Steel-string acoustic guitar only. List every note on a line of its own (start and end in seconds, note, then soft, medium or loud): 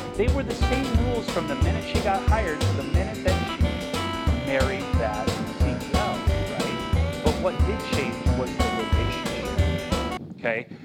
0.00 0.14 G3 medium
0.00 0.14 B3 medium
0.00 0.14 D4 medium
0.00 0.12 G4 medium
0.13 0.27 G3 medium
0.13 0.28 B3 medium
0.13 0.28 D4 medium
0.13 0.27 G4 medium
0.28 0.48 G2 medium
0.28 0.48 D3 medium
0.28 0.48 G3 medium
0.28 0.48 B3 medium
0.28 0.47 D4 medium
0.28 0.46 G4 medium
0.47 0.59 G3 medium
0.47 0.60 B3 medium
0.47 0.61 D4 medium
0.47 0.61 G4 medium
0.60 0.81 G3 medium
0.60 0.81 B3 medium
0.60 0.80 D4 medium
0.60 0.79 G4 medium
0.81 0.94 G3 medium
0.81 0.95 B3 soft
0.81 0.95 D4 medium
0.81 0.94 G4 medium
0.95 1.14 G2 medium
0.95 1.14 D3 medium
0.95 1.15 G3 medium
0.95 1.15 B3 medium
0.95 1.14 D4 medium
0.95 1.13 G4 medium
1.14 1.27 G3 soft
1.14 1.28 B3 soft
1.14 1.29 D4 medium
1.14 1.28 G4 medium
1.28 1.47 G3 medium
1.28 1.48 B3 medium
1.28 1.48 D4 medium
1.28 1.46 G4 medium
1.48 1.61 G3 soft
1.48 1.61 B3 medium
1.48 1.61 D4 medium
1.48 1.61 G4 medium
1.60 1.80 G2 medium
1.60 1.81 D3 medium
1.60 1.81 G3 medium
1.60 1.81 B3 medium
1.60 1.80 D4 medium
1.60 1.79 G4 medium
1.80 1.93 G3 medium
1.80 1.94 B3 soft
1.80 1.95 D4 soft
1.80 1.94 G4 medium
1.94 2.14 G3 medium
1.94 2.14 B3 medium
1.94 2.13 D4 medium
1.94 2.12 G4 medium
2.13 2.27 G3 soft
2.13 2.28 B3 soft
2.13 2.28 D4 soft
2.13 2.27 G4 medium
2.27 2.47 C3 medium
2.27 2.48 G3 medium
2.27 2.48 C4 medium
2.27 2.46 E4 medium
2.27 2.45 G4 medium
2.46 2.60 C4 soft
2.46 2.61 E4 soft
2.46 2.61 G4 medium
2.60 2.80 G3 medium
2.60 2.81 C4 medium
2.60 2.80 E4 medium
2.60 2.79 G4 medium
2.80 2.94 C4 medium
2.80 2.94 E4 medium
2.80 2.94 G4 medium
2.94 3.14 C3 medium
2.94 3.14 G3 medium
2.94 3.14 C4 medium
2.94 3.13 E4 medium
2.94 3.12 G4 loud
3.13 3.27 C4 medium
3.13 3.28 E4 medium
3.13 3.27 G4 medium
3.27 3.47 G3 medium
3.27 3.48 C4 medium
3.27 3.47 E4 medium
3.27 3.46 G4 medium
3.47 3.61 C4 soft
3.47 3.62 E4 medium
3.47 3.61 G4 medium
3.60 3.80 D3 medium
3.60 3.81 F#3 medium
3.60 3.81 C4 medium
3.60 3.79 D4 medium
3.60 3.78 A4 medium
3.79 3.93 C4 soft
3.79 3.94 D4 medium
3.79 3.94 A4 medium
3.93 4.13 F#3 medium
3.93 4.14 C4 medium
3.93 4.13 D4 medium
3.93 4.12 A4 medium
4.13 4.26 C4 soft
4.13 4.26 D4 soft
4.13 4.26 A4 medium
4.26 4.46 D3 medium
4.26 4.46 F#3 medium
4.26 4.47 C4 medium
4.26 4.47 D4 medium
4.26 4.45 A4 medium
4.46 4.60 C4 soft
4.46 4.60 D4 medium
4.46 4.60 A4 medium
4.60 4.80 F#3 medium
4.60 4.81 C4 medium
4.60 4.80 D4 medium
4.60 4.79 A4 medium
4.80 4.93 C4 soft
4.80 4.94 D4 medium
4.80 4.94 A4 medium
4.93 5.13 D3 medium
4.93 5.14 F#3 medium
4.93 5.14 C4 medium
4.93 5.14 D4 medium
4.93 5.12 A4 medium
5.13 5.27 C4 soft
5.13 5.27 D4 medium
5.13 5.27 A4 medium
5.27 5.47 F#3 medium
5.27 5.47 C4 medium
5.27 5.46 D4 medium
5.27 5.44 A4 medium
5.45 5.59 C4 medium
5.45 5.60 D4 medium
5.45 5.60 A4 medium
5.60 5.80 D3 medium
5.60 5.80 F#3 medium
5.60 5.80 C4 medium
5.60 5.79 D4 medium
5.60 5.77 A4 loud
5.78 5.92 C4 medium
5.78 5.93 D4 medium
5.78 5.93 A4 medium
5.92 6.13 F#3 medium
5.92 6.13 C4 medium
5.92 6.12 D4 medium
5.92 6.10 A4 medium
6.12 6.26 C4 soft
6.12 6.26 D4 medium
6.12 6.26 A4 medium
6.25 6.46 G2 medium
6.25 6.46 D3 medium
6.25 6.46 G3 medium
6.25 6.46 B3 medium
6.25 6.46 D4 medium
6.25 6.44 G4 medium
6.46 6.58 G3 soft
6.46 6.59 B3 soft
6.46 6.60 D4 soft
6.46 6.60 G4 medium
6.59 6.79 G3 medium
6.59 6.80 B3 medium
6.59 6.79 D4 medium
6.59 6.78 G4 medium
6.79 6.93 G3 soft
6.79 6.94 B3 soft
6.79 6.94 D4 medium
6.79 6.93 G4 medium
6.93 7.13 G2 medium
6.93 7.13 D3 medium
6.93 7.13 G3 medium
6.93 7.13 B3 medium
6.93 7.12 D4 medium
6.93 7.11 G4 medium
7.13 7.25 G3 medium
7.13 7.26 B3 medium
7.13 7.27 D4 medium
7.13 7.27 G4 medium
7.26 7.46 G3 medium
7.26 7.47 B3 medium
7.26 7.46 D4 medium
7.26 7.45 G4 medium
7.46 7.60 G3 medium
7.46 7.60 B3 soft
7.46 7.60 D4 medium
7.46 7.60 G4 medium
7.60 7.79 D3 medium
7.60 7.80 F#3 medium
7.60 7.80 C4 medium
7.60 7.79 D4 medium
7.60 7.78 A4 loud
7.79 7.93 C4 soft
7.79 7.94 D4 medium
7.79 7.93 A4 medium
7.92 8.12 F#3 medium
7.92 8.12 D4 medium
7.92 8.11 A4 medium
8.12 8.25 C4 soft
8.12 8.26 D4 medium
8.12 8.26 A4 medium
8.26 8.46 D3 medium
8.26 8.46 F#3 medium
8.26 8.46 C4 medium
8.26 8.45 D4 medium
8.26 8.44 A4 medium
8.45 8.59 C4 medium
8.45 8.60 D4 medium
8.45 8.59 A4 medium
8.59 8.79 F#3 medium
8.59 8.79 C4 medium
8.59 8.77 A4 medium
8.78 8.94 C4 soft
8.78 8.93 D4 medium
8.78 8.93 A4 medium
8.92 9.12 G2 medium
8.92 9.13 D3 medium
8.92 9.13 G3 medium
8.92 9.13 B3 medium
8.92 9.13 D4 medium
8.92 9.11 G4 medium
9.12 9.24 G3 soft
9.12 9.25 B3 soft
9.12 9.26 D4 medium
9.12 9.26 G4 medium
9.25 9.45 G3 medium
9.25 9.46 B3 medium
9.25 9.46 D4 medium
9.25 9.44 G4 medium
9.46 9.59 G3 medium
9.46 9.59 B3 medium
9.46 9.60 D4 medium
9.46 9.59 G4 medium
9.59 9.79 G2 medium
9.59 9.79 D3 medium
9.59 9.79 G3 medium
9.59 9.79 B3 medium
9.59 9.78 D4 medium
9.59 9.77 G4 medium
9.78 9.91 G3 medium
9.78 9.92 B3 soft
9.78 9.93 D4 medium
9.78 9.92 G4 medium
9.92 10.12 G3 medium
9.92 10.12 B3 medium
9.92 10.11 D4 medium
9.92 10.10 G4 medium
10.12 10.17 B3 soft
10.12 10.17 D4 medium
10.12 10.17 G4 medium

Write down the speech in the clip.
They were the same rules from the minute she got hired to the minute that she married that CEO, right? But what did change was the relationship. Okay?